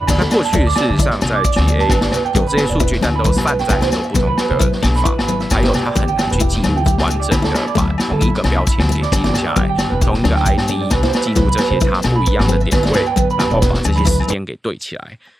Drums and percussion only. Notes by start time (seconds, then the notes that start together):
0.07 kick, snare, crash, muted conga, low agogo, maracas
0.21 snare, maracas
0.31 snare, muted conga, low agogo, maracas
0.43 maracas
0.53 kick, high conga, maracas
0.76 snare, low agogo, maracas
0.99 kick, muted conga, high conga, maracas
1.10 snare
1.21 snare, low agogo, maracas
1.44 kick, maracas
1.56 snare, low agogo
1.67 muted conga, high conga, maracas
1.79 snare, maracas
1.89 kick, snare, muted conga, low agogo, maracas
2.01 snare, maracas
2.11 snare, muted conga, low conga, low agogo, maracas
2.26 maracas
2.35 kick, high conga, maracas
2.57 snare, low agogo, maracas
2.80 kick, muted conga, maracas
2.92 snare
3.01 snare, high conga, low agogo, maracas
3.25 kick, high conga, maracas
3.36 snare, low agogo
3.47 muted conga, maracas
3.59 snare, maracas
3.69 kick, snare, muted conga, low agogo, maracas
3.81 snare, maracas
3.92 snare, muted conga, low agogo, maracas
4.04 maracas
4.14 kick, snare, high conga, maracas
4.38 snare, low agogo, maracas
4.60 kick, muted conga, high conga, maracas
4.72 snare
4.84 snare, low agogo, maracas
4.96 snare
5.06 kick, maracas
5.19 snare, low agogo
5.28 muted conga, high conga, maracas
5.40 snare, maracas
5.50 kick, snare, low agogo, maracas
5.64 snare
5.74 snare, muted conga, low conga, low agogo, maracas
5.96 kick, high conga, maracas
6.08 maracas
6.19 snare, low agogo, maracas
6.30 maracas
6.40 kick, muted conga, maracas
6.53 snare, maracas
6.63 snare, high conga, low agogo, maracas
6.77 maracas
6.86 kick, high conga, maracas
6.98 snare, low agogo, maracas
7.09 muted conga, maracas
7.31 kick, snare, muted conga, low agogo, maracas
7.44 snare, maracas
7.54 snare, muted conga, low agogo, maracas
7.68 maracas
7.77 kick, snare, high conga, maracas
7.98 snare, low agogo, maracas
8.22 kick, muted conga, high conga, maracas
8.34 snare
8.44 snare, low agogo
8.67 kick, maracas
8.79 snare, low agogo
8.90 muted conga, high conga, maracas
9.02 snare, maracas
9.12 kick, snare, muted conga, low agogo, maracas
9.24 snare, maracas
9.34 snare, muted conga, low conga, low agogo, maracas
9.56 kick, high conga, maracas
9.78 snare, low agogo, maracas
10.01 kick, muted conga, maracas
10.14 snare
10.23 snare, high conga, low agogo
10.36 snare
10.45 kick, high conga, maracas
10.58 snare, low agogo
10.68 muted conga, maracas
10.91 kick, snare, muted conga, low agogo, maracas
11.03 snare, maracas
11.13 snare, muted conga, low agogo, maracas
11.25 maracas
11.36 kick, snare, high conga, maracas
11.58 snare, low agogo, maracas
11.80 kick, muted conga, high conga, maracas
11.93 snare
12.03 snare, low agogo, maracas
12.26 kick, maracas
12.39 snare, low agogo
12.48 muted conga, high conga, maracas
12.61 maracas
12.71 kick, snare, muted conga, low agogo, maracas
12.84 snare, maracas
12.94 snare, muted conga, low conga, low agogo, maracas
13.06 maracas
13.16 kick, high conga, maracas
13.30 maracas
13.39 snare, low conga, low agogo, maracas
13.51 maracas
13.62 kick, snare, muted conga, maracas
13.74 snare, maracas
13.85 high conga, low agogo, maracas
13.97 high tom, maracas
14.06 kick, mid tom, high conga, maracas
14.20 low agogo
14.29 floor tom, muted conga, maracas